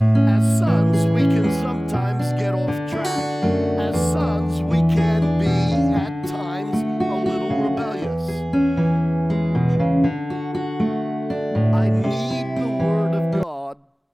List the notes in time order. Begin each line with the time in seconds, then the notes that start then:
Already playing: A2 A3
0.15 C#4
0.67 E3
0.93 G#4
1.19 C#4
1.43 E2 G#3
1.93 B2
2.19 D4
2.68 D3
2.92 E4
3.04 F#4
3.18 D4
3.42 F#2 A3
3.93 E2
4.20 D4
4.71 E3
4.97 G#4
5.22 D4
5.46 B2
5.71 C#3
5.96 D3
6.23 F#4
6.73 A3
7.00 F#4
7.26 F#4
7.50 C#3
7.77 D3
8.02 E2
8.28 G#4
8.53 C#4
8.77 E3
9.30 G#3
9.55 B2
9.79 C#3
10.04 D3
10.30 F#4
10.54 F#4
10.80 A3
11.30 D4
11.55 A2
12.04 C3
12.30 E4
12.56 C4
12.80 E3
13.32 G3